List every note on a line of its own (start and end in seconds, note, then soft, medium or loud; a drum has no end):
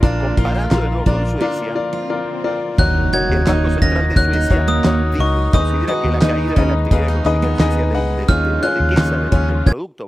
0.00 0.31 A#1 loud
0.00 1.02 A#2 medium
0.00 2.74 D3 medium
0.00 2.74 F3 medium
0.00 2.74 A#3 medium
0.00 0.36 D4 medium
0.00 0.03 F4 medium
0.00 2.74 F4 medium
0.00 0.33 F4 loud
0.00 0.03 A#4 medium
0.00 0.33 A#4 medium
0.00 0.03 D5 medium
0.00 0.33 D5 loud
0.00 2.06 D7 loud
0.00 kick loud
0.00 closed hi-hat medium
0.00 swell medium
0.37 0.66 A#1 medium
0.37 0.86 F4 medium
0.37 0.67 F4 medium
0.37 0.67 A#4 medium
0.37 0.67 F5 medium
0.37 kick loud
0.37 closed hi-hat medium
0.55 closed hi-hat soft
0.71 1.00 A#1 loud
0.71 1.02 F4 medium
0.71 1.02 A#4 medium
0.71 1.02 F5 loud
0.71 snare loud
0.71 clap loud
0.71 closed hi-hat medium
1.06 1.35 A#1 medium
1.06 1.22 D4 medium
1.06 1.36 F4 medium
1.06 1.36 A#4 medium
1.06 1.36 D5 medium
1.06 kick medium
1.06 closed hi-hat medium
1.40 1.57 D4 medium
1.40 1.71 F4 loud
1.40 1.71 A#4 medium
1.40 1.71 D5 loud
1.75 2.05 F4 medium
1.75 2.05 A#4 medium
1.75 2.05 D5 loud
1.93 2.09 F4 medium
2.10 2.40 F4 medium
2.10 2.40 A#4 medium
2.10 2.39 D5 medium
2.44 2.74 F4 medium
2.44 2.74 A#4 medium
2.44 2.74 D5 medium
2.78 3.07 D#2 medium
2.78 5.51 C#3 medium
2.78 3.78 D#3 medium
2.78 5.51 F#3 medium
2.78 5.51 A#3 medium
2.78 8.25 D#4 medium
2.78 3.11 D#4 medium
2.78 3.08 D#4 medium
2.78 3.08 F#4 medium
2.78 3.08 A#4 medium
2.78 3.08 C#5 medium
2.78 3.14 F#6 loud
2.78 kick loud
2.78 crash medium
2.78 impact medium
3.13 3.43 D#4 medium
3.13 3.45 F#4 medium
3.13 3.43 F#4 medium
3.13 3.43 A#4 medium
3.13 3.43 C#5 medium
3.13 3.84 G#6 loud
3.13 closed hi-hat medium
3.30 3.44 D#2 medium
3.47 3.75 D#2 medium
3.47 3.80 D#4 medium
3.47 3.77 D#4 medium
3.47 3.77 F#4 medium
3.47 3.77 A#4 medium
3.47 3.77 C#5 medium
3.47 snare loud
3.47 clap medium
3.47 closed hi-hat loud
3.82 4.10 D#2 medium
3.82 3.98 C#4 medium
3.82 4.12 D#4 medium
3.82 4.12 F#4 medium
3.82 4.12 A#4 medium
3.82 4.12 D#5 medium
3.82 3.97 A#6 loud
3.82 kick medium
3.82 closed hi-hat medium
4.16 4.44 D#2 medium
4.16 4.46 D#4 medium
4.16 4.46 F#4 medium
4.16 4.46 A#4 medium
4.16 4.46 C#5 medium
4.16 4.70 F#6 loud
4.16 kick loud
4.16 closed hi-hat loud
4.33 4.50 D#4 medium
4.33 closed hi-hat medium
4.50 4.79 D#2 medium
4.50 4.81 D#4 medium
4.50 4.80 F#4 medium
4.50 4.80 A#4 medium
4.50 4.81 C#5 loud
4.50 kick medium
4.50 closed hi-hat medium
4.68 5.00 A#3 medium
4.68 5.21 D#6 loud
4.84 5.13 D#2 medium
4.84 5.15 D#4 medium
4.84 5.15 F#4 medium
4.84 5.15 A#4 medium
4.84 5.15 C#5 loud
4.84 snare loud
4.84 clap medium
4.84 closed hi-hat loud
5.19 5.47 C#2 medium
5.19 5.50 D#4 medium
5.19 5.49 F#4 medium
5.19 5.49 A#4 medium
5.19 5.49 D#5 medium
5.19 5.55 C#6 medium
5.19 open hi-hat medium
5.53 5.82 D#2 loud
5.53 8.26 B2 medium
5.53 8.26 D#3 medium
5.53 6.53 D#3 medium
5.53 9.73 G#3 medium
5.53 5.86 D#4 medium
5.53 5.83 D#4 medium
5.53 5.84 G#4 medium
5.53 5.83 B4 medium
5.53 5.83 D#5 medium
5.53 5.88 D#6 medium
5.53 kick loud
5.53 closed hi-hat medium
5.88 6.18 D#4 medium
5.88 6.21 F#4 medium
5.88 6.18 G#4 medium
5.88 6.18 B4 medium
5.88 6.18 D#5 medium
5.88 6.88 D#6 medium
5.88 closed hi-hat medium
6.05 6.19 D#2 loud
6.21 6.50 D#2 medium
6.21 6.55 D#4 medium
6.21 6.53 D#4 medium
6.21 6.53 G#4 medium
6.21 6.52 B4 medium
6.21 6.53 D#5 medium
6.21 snare loud
6.21 clap medium
6.21 closed hi-hat medium
6.56 6.85 D#2 loud
6.56 6.73 C#4 medium
6.56 6.87 D#4 medium
6.56 6.87 G#4 medium
6.56 6.87 B4 medium
6.56 6.87 D#5 medium
6.56 kick medium
6.56 closed hi-hat medium
6.91 7.19 D#2 loud
6.91 7.21 D#4 medium
6.91 7.21 G#4 medium
6.91 7.21 B4 medium
6.91 7.21 F5 medium
6.91 kick loud
6.91 closed hi-hat medium
7.08 7.25 D#4 medium
7.08 snare soft
7.08 closed hi-hat medium
7.25 7.53 D#2 medium
7.25 7.56 D#4 loud
7.25 7.56 G#4 loud
7.25 7.56 B4 loud
7.25 7.56 D#5 loud
7.25 closed hi-hat medium
7.42 7.75 B3 medium
7.42 closed hi-hat medium
7.59 7.94 D#2 medium
7.59 7.90 D#4 loud
7.59 7.90 G#4 loud
7.59 7.90 B4 loud
7.59 7.90 D#5 loud
7.59 snare loud
7.59 clap medium
7.59 closed hi-hat loud
7.94 8.22 C#2 loud
7.94 8.24 D#4 medium
7.94 8.24 G#4 medium
7.94 8.24 B4 medium
7.94 8.24 F#5 medium
7.94 open hi-hat medium
8.28 8.57 D#2 loud
8.28 9.73 C#3 medium
8.28 9.28 D#3 medium
8.28 9.73 F3 medium
8.28 8.59 C#4 medium
8.28 8.61 D#4 medium
8.28 9.73 F4 medium
8.28 8.59 F4 medium
8.28 8.59 G#4 medium
8.28 8.59 C#5 medium
8.28 8.64 F6 loud
8.28 kick loud
8.28 closed hi-hat medium
8.63 8.93 C#4 medium
8.63 8.96 F4 medium
8.63 8.93 F4 medium
8.63 8.93 G#4 medium
8.63 8.93 C#5 medium
8.63 9.28 F#6 loud
8.63 closed hi-hat medium
8.80 8.95 D#2 loud
8.97 9.26 D#2 loud
8.97 9.28 C#4 medium
8.97 9.30 D#4 medium
8.97 9.27 F4 medium
8.97 9.28 G#4 medium
8.97 9.28 C#5 medium
8.97 snare loud
8.97 clap medium
8.97 closed hi-hat medium
9.32 9.60 D#2 loud
9.32 9.48 C#4 medium
9.32 9.62 C#4 medium
9.32 9.62 F4 medium
9.32 9.62 G#4 medium
9.32 9.62 C#5 medium
9.32 kick medium
9.32 closed hi-hat medium
9.66 9.73 D#2 loud
9.66 9.73 C#4 medium
9.66 9.73 F4 medium
9.66 9.73 G#4 medium
9.66 9.73 C#5 medium
9.66 9.73 G#6 loud
9.66 kick loud
9.66 closed hi-hat loud